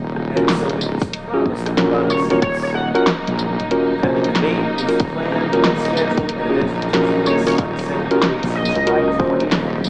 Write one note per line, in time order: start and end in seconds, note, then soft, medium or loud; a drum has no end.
0.00 0.34 D#1 medium
0.00 9.89 C#3 medium
0.00 9.89 F#3 medium
0.00 9.89 A#3 medium
0.00 9.89 D#4 medium
0.17 cross-stick soft
0.37 0.80 D#1 medium
0.37 0.51 C#4 medium
0.37 0.51 F4 medium
0.37 0.51 F#4 medium
0.37 0.51 A#4 medium
0.37 closed hi-hat medium
0.49 snare loud
0.49 closed hi-hat medium
0.70 closed hi-hat soft
0.80 0.98 D1 medium
0.80 tambourine medium
1.01 1.44 D#1 medium
1.01 kick loud
1.01 closed hi-hat soft
1.13 closed hi-hat medium
1.33 1.48 C#4 medium
1.33 1.48 F4 medium
1.33 1.48 F#4 medium
1.33 1.48 G#4 medium
1.45 2.08 A#1 medium
1.45 kick medium
1.66 cross-stick soft
1.66 closed hi-hat soft
1.77 2.26 C#4 medium
1.77 2.25 F4 medium
1.77 2.25 F#4 medium
1.77 2.25 A#4 medium
1.77 snare loud
1.77 closed hi-hat medium
2.10 2.27 D#1 loud
2.10 2.23 C#5 medium
2.10 tambourine medium
2.30 2.92 D#1 loud
2.30 2.39 C#4 medium
2.30 2.39 F4 medium
2.30 2.39 F#4 medium
2.30 2.39 A#4 medium
2.30 2.38 C#5 medium
2.30 closed hi-hat soft
2.42 2.55 C#5 medium
2.42 kick loud
2.42 closed hi-hat medium
2.63 2.70 C#5 medium
2.74 2.88 F#5 medium
2.74 cross-stick soft
2.95 3.09 C#4 medium
2.95 3.09 F4 medium
2.95 3.09 F#4 medium
2.95 3.09 A#4 loud
2.95 3.03 F#5 medium
2.95 closed hi-hat medium
3.07 snare loud
3.07 closed hi-hat medium
3.27 3.56 A#1 loud
3.27 closed hi-hat soft
3.39 tambourine medium
3.59 4.02 D#1 medium
3.59 closed hi-hat soft
3.71 3.93 C#4 medium
3.71 3.93 F4 medium
3.71 3.93 F#4 medium
3.71 3.93 A#4 medium
3.71 closed hi-hat medium
3.92 cross-stick soft
4.00 4.66 A#1 medium
4.00 kick loud
4.00 cross-stick soft
4.04 4.26 C#4 medium
4.04 4.26 F4 medium
4.04 4.26 F#4 medium
4.04 4.26 C5 medium
4.10 cross-stick soft
4.24 closed hi-hat soft
4.36 snare loud
4.36 closed hi-hat medium
4.78 tambourine medium
4.88 4.97 C#4 medium
4.88 4.97 F4 medium
4.88 4.97 F#4 medium
4.88 4.97 A#4 medium
4.88 closed hi-hat medium
5.00 5.50 D#1 medium
5.00 kick loud
5.00 closed hi-hat medium
5.32 cross-stick soft
5.53 6.14 D#1 loud
5.53 5.67 C#4 medium
5.53 5.67 F4 medium
5.53 5.67 F#4 medium
5.53 5.67 A#4 medium
5.53 closed hi-hat medium
5.64 snare loud
5.64 closed hi-hat medium
5.85 closed hi-hat soft
5.97 tambourine medium
6.17 6.60 D#1 loud
6.17 kick loud
6.17 closed hi-hat soft
6.29 closed hi-hat medium
6.49 6.64 C#4 medium
6.49 6.64 F4 medium
6.49 6.64 F#4 medium
6.49 6.64 G#4 medium
6.62 7.24 A#1 loud
6.62 kick medium
6.82 cross-stick soft
6.82 closed hi-hat soft
6.90 7.41 C#4 medium
6.90 7.42 F4 medium
6.90 7.42 F#4 medium
6.90 7.42 A#4 medium
6.90 cross-stick soft
6.90 snare loud
6.90 closed hi-hat medium
7.01 cross-stick soft
7.26 7.43 D#1 loud
7.26 7.40 C#5 medium
7.26 tambourine medium
7.46 8.08 D#1 medium
7.46 7.55 C#4 medium
7.46 7.55 F4 medium
7.46 7.55 F#4 medium
7.46 7.55 A#4 medium
7.46 7.54 C#5 medium
7.46 closed hi-hat medium
7.46 closed hi-hat soft
7.50 closed hi-hat soft
7.52 closed hi-hat soft
7.55 closed hi-hat soft
7.56 closed hi-hat soft
7.58 kick loud
7.58 closed hi-hat medium
7.79 closed hi-hat soft
7.90 cross-stick soft
7.95 cross-stick soft
8.01 cross-stick soft
8.06 cross-stick soft
8.11 8.25 C#4 medium
8.11 8.25 F4 medium
8.11 8.25 F#4 medium
8.11 8.26 A#4 loud
8.11 closed hi-hat soft
8.22 snare loud
8.22 closed hi-hat medium
8.43 8.72 A#1 loud
8.43 closed hi-hat soft
8.55 9.20 D#5 loud
8.65 tambourine medium
8.75 9.18 C#2 loud
8.75 closed hi-hat soft
8.87 9.09 C#4 medium
8.87 9.09 F4 medium
8.87 9.09 F#4 medium
8.87 9.09 A#4 medium
8.87 closed hi-hat medium
9.08 cross-stick soft
9.19 9.37 D#1 loud
9.19 9.42 C#4 medium
9.19 9.42 F4 medium
9.19 9.42 F#4 medium
9.19 9.42 C5 loud
9.19 kick loud
9.40 9.82 D#1 medium
9.40 closed hi-hat soft
9.52 snare loud
9.52 closed hi-hat medium
9.84 9.89 F#1 loud
9.84 tambourine medium